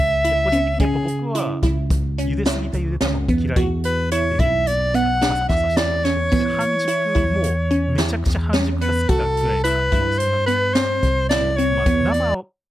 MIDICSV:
0, 0, Header, 1, 5, 480
1, 0, Start_track
1, 0, Tempo, 552995
1, 691, Time_signature, 5, 2, 24, 8
1, 10715, End_track
2, 0, Start_track
2, 0, Title_t, "Soprano saxophone"
2, 0, Program_c, 0, 64
2, 0, Note_on_c, 0, 76, 101
2, 686, Note_off_c, 0, 76, 0
2, 691, Note_on_c, 0, 68, 69
2, 1137, Note_off_c, 0, 68, 0
2, 3345, Note_on_c, 0, 71, 72
2, 3560, Note_off_c, 0, 71, 0
2, 3574, Note_on_c, 0, 73, 77
2, 3817, Note_on_c, 0, 76, 81
2, 3830, Note_off_c, 0, 73, 0
2, 4056, Note_on_c, 0, 74, 81
2, 4069, Note_off_c, 0, 76, 0
2, 4297, Note_on_c, 0, 78, 90
2, 4310, Note_off_c, 0, 74, 0
2, 4759, Note_off_c, 0, 78, 0
2, 4765, Note_on_c, 0, 76, 72
2, 5006, Note_on_c, 0, 74, 78
2, 5019, Note_off_c, 0, 76, 0
2, 5247, Note_on_c, 0, 73, 81
2, 5260, Note_off_c, 0, 74, 0
2, 7169, Note_off_c, 0, 73, 0
2, 7651, Note_on_c, 0, 71, 75
2, 7887, Note_on_c, 0, 69, 85
2, 7900, Note_off_c, 0, 71, 0
2, 8359, Note_off_c, 0, 69, 0
2, 8365, Note_on_c, 0, 71, 82
2, 8839, Note_on_c, 0, 72, 79
2, 8852, Note_off_c, 0, 71, 0
2, 9078, Note_off_c, 0, 72, 0
2, 9083, Note_on_c, 0, 71, 84
2, 9320, Note_on_c, 0, 72, 98
2, 9333, Note_off_c, 0, 71, 0
2, 9797, Note_off_c, 0, 72, 0
2, 9803, Note_on_c, 0, 74, 85
2, 10038, Note_on_c, 0, 73, 89
2, 10051, Note_off_c, 0, 74, 0
2, 10517, Note_on_c, 0, 74, 84
2, 10530, Note_off_c, 0, 73, 0
2, 10715, Note_off_c, 0, 74, 0
2, 10715, End_track
3, 0, Start_track
3, 0, Title_t, "Synth arpeggio sound"
3, 0, Program_c, 1, 84
3, 213, Note_on_c, 1, 64, 75
3, 342, Note_off_c, 1, 64, 0
3, 454, Note_on_c, 1, 61, 70
3, 583, Note_off_c, 1, 61, 0
3, 697, Note_on_c, 1, 61, 81
3, 955, Note_off_c, 1, 61, 0
3, 1171, Note_on_c, 1, 64, 81
3, 1301, Note_off_c, 1, 64, 0
3, 1416, Note_on_c, 1, 64, 69
3, 1675, Note_off_c, 1, 64, 0
3, 1896, Note_on_c, 1, 61, 73
3, 2024, Note_off_c, 1, 61, 0
3, 2132, Note_on_c, 1, 64, 73
3, 2392, Note_off_c, 1, 64, 0
3, 2611, Note_on_c, 1, 61, 74
3, 2741, Note_off_c, 1, 61, 0
3, 2855, Note_on_c, 1, 59, 73
3, 2984, Note_off_c, 1, 59, 0
3, 3093, Note_on_c, 1, 66, 83
3, 3352, Note_off_c, 1, 66, 0
3, 3575, Note_on_c, 1, 64, 78
3, 3703, Note_off_c, 1, 64, 0
3, 3816, Note_on_c, 1, 64, 69
3, 4074, Note_off_c, 1, 64, 0
3, 4291, Note_on_c, 1, 59, 67
3, 4420, Note_off_c, 1, 59, 0
3, 4527, Note_on_c, 1, 62, 73
3, 4788, Note_off_c, 1, 62, 0
3, 5010, Note_on_c, 1, 64, 75
3, 5140, Note_off_c, 1, 64, 0
3, 5251, Note_on_c, 1, 61, 73
3, 5380, Note_off_c, 1, 61, 0
3, 5483, Note_on_c, 1, 59, 86
3, 5745, Note_off_c, 1, 59, 0
3, 5969, Note_on_c, 1, 64, 79
3, 6099, Note_off_c, 1, 64, 0
3, 6206, Note_on_c, 1, 64, 73
3, 6467, Note_off_c, 1, 64, 0
3, 6690, Note_on_c, 1, 61, 68
3, 6820, Note_off_c, 1, 61, 0
3, 6926, Note_on_c, 1, 64, 74
3, 7188, Note_off_c, 1, 64, 0
3, 7404, Note_on_c, 1, 61, 79
3, 7536, Note_off_c, 1, 61, 0
3, 7651, Note_on_c, 1, 59, 72
3, 7781, Note_off_c, 1, 59, 0
3, 7890, Note_on_c, 1, 66, 84
3, 8151, Note_off_c, 1, 66, 0
3, 8372, Note_on_c, 1, 64, 76
3, 8502, Note_off_c, 1, 64, 0
3, 8610, Note_on_c, 1, 64, 69
3, 8871, Note_off_c, 1, 64, 0
3, 9093, Note_on_c, 1, 59, 69
3, 9223, Note_off_c, 1, 59, 0
3, 9337, Note_on_c, 1, 60, 76
3, 9596, Note_off_c, 1, 60, 0
3, 9815, Note_on_c, 1, 64, 81
3, 9945, Note_off_c, 1, 64, 0
3, 10055, Note_on_c, 1, 60, 69
3, 10185, Note_off_c, 1, 60, 0
3, 10297, Note_on_c, 1, 59, 80
3, 10557, Note_off_c, 1, 59, 0
3, 10715, End_track
4, 0, Start_track
4, 0, Title_t, "Fretless electric bass"
4, 0, Program_c, 2, 35
4, 0, Note_on_c, 2, 37, 81
4, 657, Note_off_c, 2, 37, 0
4, 694, Note_on_c, 2, 49, 77
4, 1412, Note_on_c, 2, 37, 68
4, 1425, Note_off_c, 2, 49, 0
4, 2335, Note_off_c, 2, 37, 0
4, 2370, Note_on_c, 2, 37, 70
4, 2593, Note_off_c, 2, 37, 0
4, 2608, Note_on_c, 2, 37, 68
4, 2825, Note_off_c, 2, 37, 0
4, 2849, Note_on_c, 2, 40, 69
4, 3065, Note_off_c, 2, 40, 0
4, 3092, Note_on_c, 2, 40, 77
4, 3776, Note_off_c, 2, 40, 0
4, 3810, Note_on_c, 2, 35, 69
4, 4734, Note_off_c, 2, 35, 0
4, 4768, Note_on_c, 2, 40, 83
4, 5454, Note_off_c, 2, 40, 0
4, 5491, Note_on_c, 2, 52, 75
4, 6212, Note_on_c, 2, 40, 72
4, 6225, Note_off_c, 2, 52, 0
4, 7136, Note_off_c, 2, 40, 0
4, 7171, Note_on_c, 2, 40, 75
4, 7856, Note_off_c, 2, 40, 0
4, 7893, Note_on_c, 2, 36, 80
4, 8578, Note_off_c, 2, 36, 0
4, 8613, Note_on_c, 2, 43, 72
4, 9539, Note_off_c, 2, 43, 0
4, 9571, Note_on_c, 2, 36, 82
4, 10259, Note_off_c, 2, 36, 0
4, 10296, Note_on_c, 2, 40, 80
4, 10715, Note_off_c, 2, 40, 0
4, 10715, End_track
5, 0, Start_track
5, 0, Title_t, "Drums"
5, 213, Note_on_c, 9, 42, 63
5, 300, Note_off_c, 9, 42, 0
5, 455, Note_on_c, 9, 42, 52
5, 542, Note_off_c, 9, 42, 0
5, 691, Note_on_c, 9, 42, 68
5, 694, Note_on_c, 9, 36, 92
5, 778, Note_off_c, 9, 42, 0
5, 780, Note_off_c, 9, 36, 0
5, 936, Note_on_c, 9, 42, 50
5, 1023, Note_off_c, 9, 42, 0
5, 1173, Note_on_c, 9, 42, 75
5, 1260, Note_off_c, 9, 42, 0
5, 1410, Note_on_c, 9, 38, 28
5, 1410, Note_on_c, 9, 42, 56
5, 1412, Note_on_c, 9, 36, 62
5, 1497, Note_off_c, 9, 38, 0
5, 1497, Note_off_c, 9, 42, 0
5, 1499, Note_off_c, 9, 36, 0
5, 1652, Note_on_c, 9, 38, 28
5, 1652, Note_on_c, 9, 42, 72
5, 1653, Note_on_c, 9, 36, 87
5, 1739, Note_off_c, 9, 38, 0
5, 1739, Note_off_c, 9, 42, 0
5, 1740, Note_off_c, 9, 36, 0
5, 1898, Note_on_c, 9, 42, 51
5, 1985, Note_off_c, 9, 42, 0
5, 2135, Note_on_c, 9, 38, 86
5, 2135, Note_on_c, 9, 42, 70
5, 2222, Note_off_c, 9, 38, 0
5, 2222, Note_off_c, 9, 42, 0
5, 2371, Note_on_c, 9, 42, 47
5, 2458, Note_off_c, 9, 42, 0
5, 2609, Note_on_c, 9, 38, 87
5, 2609, Note_on_c, 9, 42, 62
5, 2696, Note_off_c, 9, 38, 0
5, 2696, Note_off_c, 9, 42, 0
5, 2850, Note_on_c, 9, 42, 50
5, 2852, Note_on_c, 9, 36, 67
5, 2937, Note_off_c, 9, 42, 0
5, 2938, Note_off_c, 9, 36, 0
5, 3092, Note_on_c, 9, 36, 89
5, 3092, Note_on_c, 9, 42, 68
5, 3178, Note_off_c, 9, 42, 0
5, 3179, Note_off_c, 9, 36, 0
5, 3329, Note_on_c, 9, 42, 51
5, 3416, Note_off_c, 9, 42, 0
5, 3570, Note_on_c, 9, 42, 63
5, 3656, Note_off_c, 9, 42, 0
5, 3811, Note_on_c, 9, 36, 63
5, 3811, Note_on_c, 9, 42, 49
5, 3898, Note_off_c, 9, 36, 0
5, 3898, Note_off_c, 9, 42, 0
5, 4052, Note_on_c, 9, 42, 67
5, 4138, Note_off_c, 9, 42, 0
5, 4291, Note_on_c, 9, 42, 48
5, 4378, Note_off_c, 9, 42, 0
5, 4531, Note_on_c, 9, 38, 95
5, 4531, Note_on_c, 9, 42, 68
5, 4618, Note_off_c, 9, 38, 0
5, 4618, Note_off_c, 9, 42, 0
5, 4769, Note_on_c, 9, 38, 27
5, 4769, Note_on_c, 9, 42, 49
5, 4771, Note_on_c, 9, 36, 61
5, 4856, Note_off_c, 9, 38, 0
5, 4856, Note_off_c, 9, 42, 0
5, 4857, Note_off_c, 9, 36, 0
5, 5006, Note_on_c, 9, 38, 91
5, 5006, Note_on_c, 9, 42, 67
5, 5093, Note_off_c, 9, 38, 0
5, 5093, Note_off_c, 9, 42, 0
5, 5249, Note_on_c, 9, 38, 28
5, 5249, Note_on_c, 9, 42, 52
5, 5336, Note_off_c, 9, 38, 0
5, 5336, Note_off_c, 9, 42, 0
5, 5488, Note_on_c, 9, 42, 77
5, 5491, Note_on_c, 9, 36, 91
5, 5575, Note_off_c, 9, 42, 0
5, 5578, Note_off_c, 9, 36, 0
5, 5731, Note_on_c, 9, 42, 52
5, 5818, Note_off_c, 9, 42, 0
5, 5973, Note_on_c, 9, 42, 73
5, 6060, Note_off_c, 9, 42, 0
5, 6213, Note_on_c, 9, 36, 62
5, 6213, Note_on_c, 9, 42, 54
5, 6300, Note_off_c, 9, 36, 0
5, 6300, Note_off_c, 9, 42, 0
5, 6455, Note_on_c, 9, 42, 73
5, 6541, Note_off_c, 9, 42, 0
5, 6692, Note_on_c, 9, 42, 48
5, 6779, Note_off_c, 9, 42, 0
5, 6928, Note_on_c, 9, 38, 92
5, 6928, Note_on_c, 9, 42, 70
5, 7015, Note_off_c, 9, 38, 0
5, 7015, Note_off_c, 9, 42, 0
5, 7168, Note_on_c, 9, 38, 29
5, 7168, Note_on_c, 9, 42, 50
5, 7172, Note_on_c, 9, 36, 58
5, 7255, Note_off_c, 9, 38, 0
5, 7255, Note_off_c, 9, 42, 0
5, 7259, Note_off_c, 9, 36, 0
5, 7410, Note_on_c, 9, 38, 87
5, 7410, Note_on_c, 9, 42, 63
5, 7496, Note_off_c, 9, 38, 0
5, 7496, Note_off_c, 9, 42, 0
5, 7650, Note_on_c, 9, 42, 51
5, 7737, Note_off_c, 9, 42, 0
5, 7889, Note_on_c, 9, 42, 68
5, 7893, Note_on_c, 9, 36, 90
5, 7976, Note_off_c, 9, 42, 0
5, 7979, Note_off_c, 9, 36, 0
5, 8132, Note_on_c, 9, 42, 47
5, 8219, Note_off_c, 9, 42, 0
5, 8373, Note_on_c, 9, 42, 69
5, 8460, Note_off_c, 9, 42, 0
5, 8614, Note_on_c, 9, 36, 69
5, 8615, Note_on_c, 9, 42, 50
5, 8701, Note_off_c, 9, 36, 0
5, 8702, Note_off_c, 9, 42, 0
5, 8852, Note_on_c, 9, 42, 69
5, 8939, Note_off_c, 9, 42, 0
5, 9096, Note_on_c, 9, 42, 51
5, 9183, Note_off_c, 9, 42, 0
5, 9333, Note_on_c, 9, 38, 93
5, 9333, Note_on_c, 9, 42, 71
5, 9419, Note_off_c, 9, 38, 0
5, 9419, Note_off_c, 9, 42, 0
5, 9572, Note_on_c, 9, 38, 28
5, 9572, Note_on_c, 9, 42, 52
5, 9573, Note_on_c, 9, 36, 59
5, 9659, Note_off_c, 9, 38, 0
5, 9659, Note_off_c, 9, 42, 0
5, 9660, Note_off_c, 9, 36, 0
5, 9813, Note_on_c, 9, 38, 83
5, 9813, Note_on_c, 9, 42, 72
5, 9900, Note_off_c, 9, 38, 0
5, 9900, Note_off_c, 9, 42, 0
5, 10059, Note_on_c, 9, 42, 57
5, 10145, Note_off_c, 9, 42, 0
5, 10294, Note_on_c, 9, 42, 73
5, 10296, Note_on_c, 9, 36, 89
5, 10381, Note_off_c, 9, 42, 0
5, 10383, Note_off_c, 9, 36, 0
5, 10535, Note_on_c, 9, 42, 55
5, 10622, Note_off_c, 9, 42, 0
5, 10715, End_track
0, 0, End_of_file